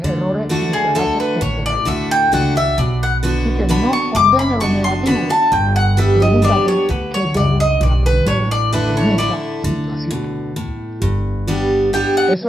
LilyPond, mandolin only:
\new Staff \with { instrumentName = "Mandolin" } { \time 3/4 \key d \major \tempo 4 = 131 r4. gis'8 a'8 b'8 | cis''8 d''8 e''8 g''8 fis''8 e''8 | d''8 fis''8 r4 b''8 cis'''8 | d'''8 b''8 cis'''8 c'''8 b''8 a''8 |
g''8 fis''8 e''8 ees''8 d''8 cis''8 | b'8 cis''8 d''8 ees''8 d''8 b'8 | cis''8 d''8 b'8 cis''8 d''8 r8 | r2. |
r2 g''8 fis''8 | }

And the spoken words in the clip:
errores y mis fracasos temporales. Así que no condene lo negativo. Pregúntate qué debo de aprender en esa situación. Eso